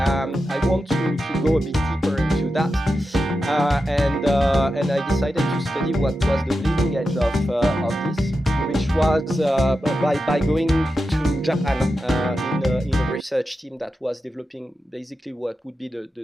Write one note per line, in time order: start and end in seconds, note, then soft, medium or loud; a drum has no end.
0.00 0.17 F2 medium
0.06 0.22 G3 medium
0.06 0.33 G3 medium
0.06 0.33 C4 medium
0.06 0.33 F4 medium
0.06 0.34 A#4 medium
0.06 kick medium
0.06 closed hi-hat medium
0.06 high conga medium
0.06 low conga medium
0.06 claves medium
0.06 shekere medium
0.34 0.50 F3 medium
0.34 open hi-hat medium
0.34 high conga medium
0.34 low conga medium
0.34 shekere soft
0.49 0.66 D#4 soft
0.49 0.65 G4 medium
0.49 snare soft
0.49 closed hi-hat soft
0.62 0.75 C2 medium
0.62 0.78 G3 medium
0.62 0.77 G3 medium
0.62 0.77 C4 medium
0.62 0.77 F4 medium
0.62 0.77 A#4 medium
0.62 closed hi-hat medium
0.62 high conga medium
0.62 claves medium
0.62 shekere medium
0.90 1.15 C3 medium
0.90 0.99 D#3 medium
0.90 1.11 G3 medium
0.90 1.08 A#3 medium
0.90 1.11 C4 medium
0.90 1.08 D#4 medium
0.90 1.12 F4 medium
0.90 1.09 G4 medium
0.90 1.12 A#4 medium
0.90 snare medium
0.90 closed hi-hat soft
0.90 high conga medium
0.90 shekere soft
1.04 1.21 F3 medium
1.04 claves medium
1.18 1.36 A#3 medium
1.18 1.37 D#4 medium
1.18 1.37 G4 medium
1.18 closed hi-hat medium
1.18 shekere medium
1.34 1.41 D#3 medium
1.34 1.74 G3 medium
1.34 1.75 C4 medium
1.34 1.75 F4 medium
1.34 1.75 G4 medium
1.34 muted fingered electric bass stroke soft
1.34 snare soft
1.34 high conga medium
1.46 1.59 A#1 medium
1.46 1.62 G3 medium
1.46 closed hi-hat medium
1.46 low conga medium
1.46 claves medium
1.46 shekere soft
1.61 closed hi-hat medium
1.74 1.99 D#2 loud
1.74 1.90 D#3 medium
1.74 1.92 A#3 medium
1.74 1.92 D4 medium
1.74 1.93 G4 medium
1.74 kick loud
1.74 closed hi-hat medium
1.74 shekere medium
1.89 claves medium
2.03 2.16 G2 medium
2.03 2.19 G3 medium
2.03 snare medium
2.03 closed hi-hat medium
2.03 shekere soft
2.18 2.66 D#3 medium
2.18 2.34 D4 soft
2.18 2.33 G4 medium
2.18 kick medium
2.18 closed hi-hat soft
2.18 high conga medium
2.30 2.72 G3 medium
2.30 2.46 G3 medium
2.30 2.72 C4 medium
2.30 2.72 F4 medium
2.30 2.72 A#4 medium
2.30 kick medium
2.30 snare soft
2.30 closed hi-hat medium
2.30 high conga medium
2.30 claves medium
2.30 shekere medium
2.58 2.74 F3 medium
2.58 open hi-hat medium
2.58 high conga medium
2.58 low conga medium
2.58 shekere soft
2.74 2.90 D4 soft
2.74 2.89 G4 medium
2.74 muted fingered electric bass stroke soft
2.74 kick medium
2.86 3.00 D2 loud
2.86 3.02 G3 medium
2.86 closed hi-hat medium
2.86 high conga medium
2.86 claves medium
2.86 shekere medium
3.14 3.38 G2 medium
3.14 3.23 D#3 medium
3.14 3.62 G3 medium
3.14 3.32 A#3 medium
3.14 3.62 C4 medium
3.14 3.32 D4 medium
3.14 3.62 F4 medium
3.14 3.32 G4 medium
3.14 3.62 A#4 medium
3.14 kick medium
3.14 snare medium
3.14 closed hi-hat medium
3.14 high conga medium
3.14 shekere soft
3.30 3.45 F3 medium
3.30 claves medium
3.42 3.60 A#3 medium
3.42 3.60 D4 medium
3.42 3.60 G4 medium
3.42 closed hi-hat medium
3.42 shekere medium
3.58 3.65 D#3 medium
3.58 snare soft
3.58 high conga medium
3.70 3.94 A#1 medium
3.70 kick medium
3.70 snare soft
3.70 closed hi-hat medium
3.70 high conga medium
3.70 low conga medium
3.70 claves medium
3.70 shekere soft
3.86 closed hi-hat soft
3.98 4.11 C2 loud
3.98 4.14 D#3 medium
3.98 4.16 D#4 medium
3.98 4.16 G4 medium
3.98 muted clean electric guitar stroke medium
3.98 kick loud
3.98 closed hi-hat medium
3.98 shekere medium
4.13 4.33 G3 medium
4.13 4.33 C4 medium
4.13 4.33 F4 medium
4.13 4.33 A#4 medium
4.13 claves medium
4.26 4.41 A#1 medium
4.26 4.42 G3 medium
4.26 snare medium
4.26 closed hi-hat medium
4.26 shekere soft
4.41 4.65 F2 medium
4.41 4.57 G4 medium
4.41 muted clean electric guitar stroke soft
4.41 kick medium
4.41 snare soft
4.41 closed hi-hat soft
4.41 high conga medium
4.54 4.70 G3 medium
4.54 4.81 G3 medium
4.54 4.81 C4 medium
4.54 4.81 F4 medium
4.54 4.81 A#4 medium
4.54 kick medium
4.54 closed hi-hat medium
4.54 high conga medium
4.54 low conga medium
4.54 claves medium
4.54 shekere medium
4.82 4.97 F3 medium
4.82 snare soft
4.82 open hi-hat medium
4.82 high conga medium
4.82 low conga medium
4.82 shekere soft
4.97 5.14 D#4 soft
4.97 5.13 G4 medium
4.97 closed hi-hat medium
5.09 5.23 C2 medium
5.09 5.25 G3 medium
5.09 5.25 C4 medium
5.09 5.25 F4 medium
5.09 5.25 A#4 loud
5.09 closed hi-hat medium
5.09 high conga medium
5.09 claves medium
5.09 shekere medium
5.37 5.62 C3 medium
5.37 5.46 D#3 medium
5.37 5.59 G3 medium
5.37 5.56 A#3 medium
5.37 5.59 C4 medium
5.37 5.56 D#4 medium
5.37 5.59 F4 medium
5.37 5.56 G4 medium
5.37 5.59 A#4 medium
5.37 snare medium
5.37 closed hi-hat medium
5.37 high conga medium
5.37 low conga medium
5.37 shekere soft
5.52 5.68 F3 medium
5.52 snare soft
5.52 claves medium
5.65 5.84 A#3 medium
5.65 5.84 D#4 medium
5.65 5.84 G4 medium
5.65 closed hi-hat medium
5.65 shekere medium
5.80 5.88 D#3 medium
5.80 6.22 G3 medium
5.80 6.22 C4 medium
5.80 6.22 F4 medium
5.80 6.22 A#4 medium
5.80 muted fingered electric bass stroke soft
5.80 high conga medium
5.93 6.08 A#1 medium
5.93 6.10 G3 medium
5.93 closed hi-hat soft
5.93 low conga medium
5.93 claves medium
5.93 shekere soft
6.09 closed hi-hat soft
6.21 6.46 D#2 medium
6.21 6.38 G3 medium
6.21 6.40 A#3 medium
6.21 6.40 D4 medium
6.21 6.40 G4 medium
6.21 kick loud
6.21 closed hi-hat medium
6.21 shekere medium
6.38 claves medium
6.50 6.63 G2 medium
6.50 6.66 G3 medium
6.50 snare medium
6.50 closed hi-hat medium
6.50 shekere soft
6.65 7.13 D#3 medium
6.65 6.81 D4 soft
6.65 6.81 G4 medium
6.65 kick medium
6.65 snare soft
6.65 closed hi-hat medium
6.65 high conga medium
6.77 7.19 G3 medium
6.77 6.94 G3 medium
6.77 7.19 C4 medium
6.77 7.19 F4 medium
6.77 7.19 A#4 medium
6.77 kick medium
6.77 snare soft
6.77 closed hi-hat medium
6.77 high conga medium
6.77 low conga medium
6.77 claves medium
6.77 shekere medium
7.06 7.22 F3 medium
7.06 open hi-hat medium
7.06 high conga medium
7.06 low conga medium
7.06 shekere soft
7.21 7.38 D4 soft
7.21 7.37 G4 medium
7.21 muted fingered electric bass stroke soft
7.21 kick medium
7.34 7.47 D2 loud
7.34 7.49 G3 medium
7.34 closed hi-hat medium
7.34 claves medium
7.34 shekere medium
7.61 7.86 G2 medium
7.61 7.70 D#3 medium
7.61 8.10 G3 medium
7.61 7.80 A#3 medium
7.61 8.09 C4 medium
7.61 7.80 D4 medium
7.61 8.10 F4 medium
7.61 7.80 G4 medium
7.61 8.10 C5 medium
7.61 kick medium
7.61 snare medium
7.61 closed hi-hat medium
7.61 high conga medium
7.61 low conga medium
7.61 shekere soft
7.77 7.92 F3 medium
7.77 claves medium
7.89 8.08 A#3 medium
7.89 8.08 G4 medium
7.89 muted clean electric guitar stroke medium
7.89 closed hi-hat medium
7.89 high conga medium
7.89 shekere medium
8.05 8.12 D#3 medium
8.05 high conga medium
8.18 8.42 A#1 medium
8.18 8.33 G3 medium
8.18 kick medium
8.18 closed hi-hat soft
8.18 low conga medium
8.18 claves medium
8.18 shekere soft
8.33 closed hi-hat medium
8.33 low conga medium
8.46 8.59 C2 medium
8.46 8.62 D#3 medium
8.46 8.64 A#3 medium
8.46 8.64 D#4 medium
8.46 8.64 G4 medium
8.46 kick loud
8.46 closed hi-hat medium
8.46 shekere medium
8.60 8.80 G3 medium
8.60 8.80 C4 medium
8.60 8.81 F4 medium
8.60 8.81 A#4 medium
8.60 claves medium
8.74 8.89 A#1 medium
8.74 8.90 G3 medium
8.74 snare medium
8.74 closed hi-hat medium
8.74 shekere soft
8.89 9.13 F2 medium
8.89 9.06 D#4 soft
8.89 9.05 G4 soft
8.89 kick medium
8.89 closed hi-hat medium
9.02 9.18 G3 medium
9.02 9.29 G3 medium
9.02 9.29 C4 medium
9.02 9.29 F4 medium
9.02 9.29 A#4 medium
9.02 kick medium
9.02 closed hi-hat medium
9.02 high conga medium
9.02 low conga medium
9.02 claves medium
9.02 shekere medium
9.30 9.46 F3 medium
9.30 open hi-hat medium
9.30 high conga medium
9.30 low conga medium
9.30 shekere soft
9.46 snare soft
9.46 closed hi-hat medium
9.57 9.71 C2 loud
9.57 9.72 G3 medium
9.57 9.73 G3 medium
9.57 9.72 C4 medium
9.57 9.72 F4 medium
9.57 9.72 C5 medium
9.57 closed hi-hat medium
9.57 high conga medium
9.57 claves medium
9.57 shekere medium
9.86 10.10 C3 medium
9.86 9.94 D#3 medium
9.86 10.06 G3 medium
9.86 10.03 A#3 medium
9.86 10.06 C4 medium
9.86 10.04 D#4 medium
9.86 10.07 F4 medium
9.86 10.04 G4 medium
9.86 10.07 A#4 medium
9.86 snare medium
9.86 closed hi-hat soft
9.86 high conga loud
9.86 low conga medium
9.86 shekere soft
10.01 10.16 F3 medium
10.01 claves medium
10.14 10.31 A#3 medium
10.14 10.32 G4 medium
10.14 closed hi-hat medium
10.14 shekere medium
10.28 10.35 D#3 medium
10.28 10.69 G3 medium
10.28 10.69 C4 medium
10.28 10.70 F4 medium
10.28 10.70 A#4 medium
10.28 muted fingered electric bass stroke soft
10.28 snare soft
10.28 high conga medium
10.41 10.54 A#1 medium
10.41 10.57 G3 medium
10.41 closed hi-hat soft
10.41 low conga medium
10.41 claves medium
10.41 shekere soft
10.57 closed hi-hat soft
10.69 10.93 D#2 medium
10.69 10.84 D#3 medium
10.69 10.87 A#3 medium
10.69 10.87 D4 medium
10.69 10.88 G4 medium
10.69 kick loud
10.69 closed hi-hat medium
10.69 shekere medium
10.85 snare soft
10.85 claves medium
10.96 11.10 G2 medium
10.96 11.12 G3 medium
10.96 snare medium
10.96 closed hi-hat soft
10.96 shekere soft
11.11 11.60 D#3 medium
11.11 11.29 D4 soft
11.11 muted clean electric guitar stroke medium
11.11 kick medium
11.11 snare soft
11.11 closed hi-hat soft
11.24 11.41 D#3 medium
11.24 11.66 G3 medium
11.24 11.67 C4 medium
11.24 11.67 F4 medium
11.24 11.67 A#4 medium
11.24 kick medium
11.24 closed hi-hat medium
11.24 high conga medium
11.24 low conga medium
11.24 claves medium
11.24 shekere medium
11.52 11.69 F3 medium
11.52 open hi-hat medium
11.52 high conga medium
11.52 low conga medium
11.52 shekere soft
11.67 11.85 D4 soft
11.67 11.84 G4 medium
11.67 muted fingered electric bass stroke soft
11.67 kick medium
11.80 11.93 D2 loud
11.80 11.97 G3 medium
11.80 closed hi-hat medium
11.80 high conga medium
11.80 claves medium
11.80 shekere medium
11.96 snare soft
12.08 12.33 G2 medium
12.08 12.18 D#3 medium
12.08 12.57 G3 medium
12.08 12.27 A#3 medium
12.08 12.57 C4 medium
12.08 12.27 D4 medium
12.08 12.57 F4 medium
12.08 12.27 G4 medium
12.08 12.57 A#4 medium
12.08 kick medium
12.08 snare medium
12.08 closed hi-hat medium
12.08 high conga medium
12.08 shekere soft
12.24 12.40 F3 medium
12.24 claves medium
12.37 12.55 A#3 medium
12.37 12.55 D4 medium
12.37 12.55 G4 medium
12.37 closed hi-hat medium
12.37 shekere medium
12.52 12.59 D#3 medium
12.52 high conga medium
12.64 12.89 A#1 medium
12.64 12.80 G3 medium
12.64 kick medium
12.64 closed hi-hat medium
12.64 high conga medium
12.64 low conga medium
12.64 claves medium
12.64 shekere soft
12.80 closed hi-hat soft
12.93 13.06 C2 medium
12.93 13.08 D#3 medium
12.93 13.10 A#3 medium
12.93 13.11 D#4 medium
12.93 13.11 G4 medium
12.93 kick medium
12.93 closed hi-hat medium
12.93 shekere medium
13.07 13.20 G3 medium
13.07 13.20 C4 medium
13.07 13.20 F4 medium
13.07 13.20 A#4 medium
13.07 claves medium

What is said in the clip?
Um, I want to to go a bit deeper into that, uh, and uh, and I decided to study what was the bleeding edge of uh, of this, which was by by going to Japan in a, in a research team that was developing basically what would be the the,